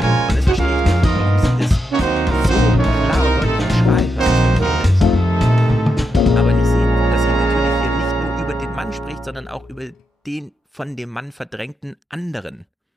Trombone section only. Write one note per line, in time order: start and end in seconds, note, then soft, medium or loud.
0.02 0.29 C#3 medium
0.02 0.28 F3 medium
0.02 0.29 G#3 medium
0.47 0.52 F#4 medium
0.57 1.00 G#3 medium
0.57 1.00 C#4 medium
0.57 1.00 F4 medium
1.01 1.56 F3 medium
1.01 1.55 B3 medium
1.01 1.56 D#4 medium
1.90 2.00 C#4 medium
2.00 2.27 D#3 medium
2.00 2.27 F#3 medium
2.00 2.27 C4 medium
2.28 2.45 D#3 medium
2.28 2.44 F#3 medium
2.28 2.45 A#3 medium
2.46 2.73 D#3 loud
2.46 2.72 F#3 loud
2.46 2.72 C4 medium
2.74 3.11 D#3 medium
2.74 3.14 A3 loud
2.74 3.14 C#4 loud
3.13 3.39 C3 medium
3.13 3.39 D#3 medium
3.13 3.39 A#3 medium
3.41 3.57 C3 medium
3.41 3.59 D#3 medium
3.41 3.59 A3 medium
3.58 3.85 A2 medium
3.58 3.85 C3 medium
3.58 3.85 F3 medium
4.18 4.54 D#3 loud
4.18 4.54 F#3 loud
4.18 4.54 C4 loud
4.56 4.82 D#3 medium
4.56 4.82 F#3 medium
4.56 4.83 A#3 medium
5.02 6.11 C3 medium
5.02 6.11 D#3 medium
5.02 6.11 A3 medium
6.26 9.29 A#2 loud
6.26 9.29 F3 medium
6.26 9.29 G#3 loud
6.26 9.29 C#4 loud